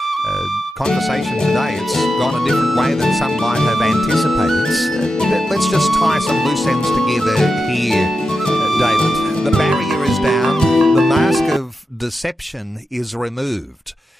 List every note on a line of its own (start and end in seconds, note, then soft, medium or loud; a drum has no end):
0.00 0.14 D6 medium
0.13 0.18 C#6 medium
0.13 0.69 D6 medium
0.85 0.95 D3 medium
0.85 0.95 F#3 medium
0.85 0.95 A3 medium
0.85 0.95 D4 medium
0.85 0.94 A4 medium
0.85 1.21 F#5 medium
0.95 1.15 A3 soft
0.95 1.13 D4 soft
0.95 1.12 A4 soft
1.13 1.21 A3 soft
1.13 1.22 D4 soft
1.13 1.22 A4 soft
1.21 1.39 F#3 soft
1.21 1.39 A3 medium
1.21 1.40 D4 soft
1.21 1.41 A4 medium
1.25 1.40 A5 medium
1.39 1.49 D3 medium
1.39 1.49 F#3 medium
1.39 1.49 A3 medium
1.39 1.50 D4 medium
1.39 1.48 A4 medium
1.43 1.80 A5 medium
1.49 1.68 A3 soft
1.49 1.67 D4 soft
1.49 1.65 A4 soft
1.66 1.75 A3 soft
1.66 1.76 D4 soft
1.66 1.76 A4 medium
1.75 1.93 F#3 medium
1.75 1.94 A3 medium
1.75 1.94 D4 medium
1.75 1.95 A4 medium
1.75 1.95 B5 medium
1.93 2.03 C#3 medium
1.93 2.04 E3 medium
1.93 2.04 B3 medium
1.93 2.03 C#4 medium
1.93 2.01 A4 medium
1.93 2.35 B5 medium
2.02 2.22 B3 soft
2.02 2.21 C#4 soft
2.02 2.19 A4 soft
2.21 2.30 B3 soft
2.21 2.31 C#4 soft
2.21 2.30 A4 soft
2.30 2.48 E3 soft
2.30 2.48 B3 soft
2.30 2.49 C#4 medium
2.30 2.49 C#6 medium
2.34 2.49 A4 soft
2.48 2.58 C#3 medium
2.48 2.58 E3 medium
2.48 2.58 B3 medium
2.48 2.57 C#4 medium
2.48 2.55 A4 medium
2.48 2.54 F#6 medium
2.53 2.74 A4 medium
2.53 2.87 E6 medium
2.58 2.77 B3 soft
2.58 2.76 C#4 soft
2.75 2.83 B3 soft
2.75 2.84 C#4 soft
2.75 2.84 A4 soft
2.83 3.01 E3 medium
2.83 3.01 B3 medium
2.83 3.02 C#4 medium
2.83 3.02 A4 medium
3.00 3.11 D3 medium
3.00 3.11 F#3 medium
3.00 3.12 A3 medium
3.00 3.10 D4 loud
3.00 3.08 A4 medium
3.00 3.40 A5 loud
3.10 3.31 A3 soft
3.10 3.30 D4 soft
3.10 3.28 A4 soft
3.29 3.39 A3 soft
3.29 3.39 D4 soft
3.29 3.38 A4 soft
3.39 3.54 F#3 medium
3.39 3.55 A3 medium
3.39 3.55 D4 medium
3.39 3.56 A4 soft
3.39 3.55 D6 medium
3.55 3.65 D3 medium
3.55 3.66 F#3 medium
3.55 3.66 A3 medium
3.55 3.65 D4 medium
3.55 3.63 A4 medium
3.55 3.95 D6 medium
3.64 3.85 A3 soft
3.64 3.84 D4 soft
3.64 3.82 A4 soft
3.83 3.92 A3 soft
3.83 3.93 D4 soft
3.83 3.93 A4 medium
3.92 4.10 F#3 medium
3.92 4.10 A3 medium
3.92 4.11 D4 medium
3.92 4.11 A4 medium
3.92 4.09 E6 medium
4.09 4.19 C#3 medium
4.09 4.20 E3 medium
4.09 4.20 B3 medium
4.09 4.20 C#4 medium
4.09 4.19 A4 medium
4.09 4.15 F#6 medium
4.14 4.50 E6 medium
4.20 4.40 B3 soft
4.20 4.39 C#4 soft
4.20 4.37 A4 soft
4.38 4.47 B3 soft
4.38 4.48 C#4 soft
4.38 4.47 A4 soft
4.47 4.64 E3 soft
4.47 4.65 B3 medium
4.47 4.66 C#4 medium
4.47 4.66 A4 medium
4.47 4.67 F#6 medium
4.65 4.75 C#3 medium
4.65 4.75 E3 medium
4.65 4.75 B3 medium
4.65 4.74 C#4 medium
4.65 4.72 A4 medium
4.65 4.95 A6 loud
4.74 4.94 B3 soft
4.74 4.93 C#4 soft
4.74 4.91 A4 medium
4.92 5.01 B3 soft
4.92 5.02 C#4 soft
4.92 5.01 A4 soft
5.01 5.19 E3 medium
5.01 5.19 B3 medium
5.01 5.20 C#4 soft
5.01 5.21 A4 medium
5.20 5.29 D3 medium
5.20 5.29 F#3 medium
5.20 5.29 A3 medium
5.20 5.29 D4 medium
5.20 5.27 A4 medium
5.20 5.25 B5 medium
5.24 5.54 A5 medium
5.28 5.49 A3 soft
5.28 5.48 D4 soft
5.28 5.46 A4 soft
5.47 5.57 A3 soft
5.47 5.57 D4 soft
5.47 5.56 A4 soft
5.56 5.73 F#3 medium
5.56 5.73 A3 soft
5.56 5.74 D4 soft
5.56 5.72 C#6 medium
5.60 5.74 A4 medium
5.73 5.83 D3 medium
5.73 5.83 F#3 medium
5.73 5.83 A3 medium
5.73 5.83 D4 medium
5.73 5.81 A4 medium
5.73 6.11 C#6 medium
5.83 6.03 A3 soft
5.83 6.02 D4 soft
5.83 6.00 A4 soft
6.01 6.10 A3 soft
6.01 6.11 D4 soft
6.01 6.10 A4 soft
6.09 6.27 F#3 soft
6.09 6.28 A3 medium
6.09 6.28 D4 medium
6.09 6.28 A4 medium
6.09 6.28 D6 medium
6.27 6.37 C#3 medium
6.27 6.37 E3 medium
6.27 6.38 B3 medium
6.27 6.37 C#4 medium
6.27 6.35 A4 medium
6.27 6.48 A5 loud
6.36 6.57 B3 soft
6.36 6.54 A4 soft
6.46 6.64 B5 medium
6.55 6.64 B3 soft
6.55 6.65 C#4 soft
6.55 6.64 A4 soft
6.64 6.82 E3 soft
6.64 6.82 B3 soft
6.64 6.83 C#4 medium
6.64 6.83 A4 soft
6.64 6.81 C#6 medium
6.82 6.92 C#3 medium
6.82 6.92 E3 medium
6.82 6.92 B3 medium
6.82 6.93 C#4 medium
6.82 6.91 A4 medium
6.82 7.16 C#6 medium
6.92 7.12 B3 soft
6.92 7.11 C#4 soft
6.92 7.09 A4 soft
7.10 7.18 B3 soft
7.10 7.20 C#4 soft
7.10 7.19 A4 medium
7.19 7.36 E3 medium
7.19 7.37 B3 medium
7.19 7.37 C#4 medium
7.19 7.38 A4 medium
7.19 7.37 E6 medium
7.35 7.46 D3 medium
7.35 7.46 F#3 medium
7.35 7.46 A3 medium
7.35 7.46 D4 medium
7.35 7.44 F#4 medium
7.35 7.41 A5 medium
7.40 7.72 F#5 medium
7.45 7.65 A3 soft
7.45 7.65 D4 soft
7.45 7.63 F#4 soft
7.64 7.73 A3 soft
7.64 7.74 D4 soft
7.64 7.73 F#4 soft
7.73 7.90 F#3 soft
7.73 7.91 A3 soft
7.73 7.91 D4 medium
7.73 7.92 F#4 medium
7.90 8.00 D3 medium
7.90 8.01 F#3 medium
7.90 8.01 A3 medium
7.90 8.01 D4 medium
7.90 7.99 F#4 medium
7.90 8.24 A5 medium
8.00 8.20 A3 soft
8.00 8.19 D4 soft
8.00 8.17 F#4 soft
8.18 8.28 A3 soft
8.18 8.28 D4 soft
8.18 8.27 F#4 medium
8.28 8.45 F#3 medium
8.28 8.46 A3 medium
8.28 8.46 D4 medium
8.28 8.46 F#4 medium
8.28 8.38 C#6 medium
8.39 8.47 E6 medium
8.45 8.55 D3 medium
8.45 8.55 E3 medium
8.45 8.55 A3 medium
8.45 8.55 D4 medium
8.45 8.54 F#4 medium
8.45 9.27 D6 loud
8.55 8.74 A3 soft
8.55 8.73 D4 soft
8.55 8.72 F#4 soft
8.73 8.82 A3 soft
8.73 8.82 D4 soft
8.73 8.81 F#4 soft
8.81 8.98 E3 soft
8.81 9.00 A3 soft
8.81 9.00 D4 medium
8.85 9.00 F#4 medium
8.99 9.08 D3 medium
8.99 9.09 E3 medium
8.99 9.09 A3 medium
8.99 9.09 D4 loud
8.99 9.06 F#4 loud
9.08 9.28 A3 soft
9.08 9.27 D4 medium
9.08 9.25 F#4 medium
9.26 9.35 A3 soft
9.26 9.36 D4 soft
9.26 9.35 F#4 medium
9.34 9.52 E3 medium
9.34 9.53 A3 medium
9.34 9.54 D4 medium
9.34 9.54 F#4 medium
9.52 9.72 G2 medium
9.52 9.72 D3 medium
9.52 9.73 G3 medium
9.52 9.73 B3 medium
9.52 9.72 D4 medium
9.52 9.71 G4 medium
9.52 9.73 D6 medium
9.52 9.57 E6 medium
9.52 bodhran medium
9.72 9.88 G3 soft
9.72 9.89 B3 soft
9.72 9.90 D4 soft
9.72 9.89 G4 medium
9.72 9.98 B5 medium
9.72 bodhran medium
9.89 10.06 G3 soft
9.89 10.06 B3 soft
9.89 10.05 D4 medium
9.89 10.04 G4 medium
9.89 bodhran medium
9.99 10.07 C#6 medium
10.05 10.27 G2 medium
10.05 10.27 D3 soft
10.05 10.24 G3 medium
10.05 10.25 B3 medium
10.05 10.26 D4 medium
10.05 10.25 G4 medium
10.05 10.42 B5 medium
10.05 bodhran medium
10.25 10.43 G3 medium
10.25 10.43 B3 medium
10.25 10.42 D4 soft
10.25 10.40 G4 medium
10.25 bodhran medium
10.42 10.60 B3 soft
10.42 10.61 D4 medium
10.42 10.60 G4 soft
10.42 10.61 D6 medium
10.42 bodhran medium
10.46 10.59 G3 soft
10.60 10.80 E3 medium
10.60 10.80 B3 medium
10.60 10.81 E4 loud
10.60 10.79 G4 loud
10.60 10.96 B5 medium
10.60 bodhran medium
10.80 10.97 B3 soft
10.80 10.98 E4 soft
10.80 10.98 G4 soft
10.80 bodhran medium
10.97 11.15 E3 soft
10.97 11.16 B3 soft
10.97 11.14 E4 medium
10.97 11.14 G4 soft
10.97 11.14 A5 medium
10.97 bodhran medium
11.14 11.32 E3 medium
11.14 11.33 B3 medium
11.14 11.35 E4 medium
11.14 11.34 G4 medium
11.14 11.32 G5 medium
11.14 bodhran medium
11.31 11.51 E3 medium
11.31 11.52 B3 medium
11.31 11.36 A5 medium
11.31 bodhran soft
11.35 11.51 E4 medium
11.35 11.50 G4 medium
11.35 11.49 G5 medium
11.48 11.56 G4 medium
11.48 11.53 F#5 medium
11.48 bodhran medium
11.52 11.56 E4 soft
11.52 11.56 G5 medium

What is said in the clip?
uh, conversation today. It's gone a different way than some might have anticipated. Uh, let's just tie some loose ends together here, uh, David. The barrier is down. The mask of deception is removed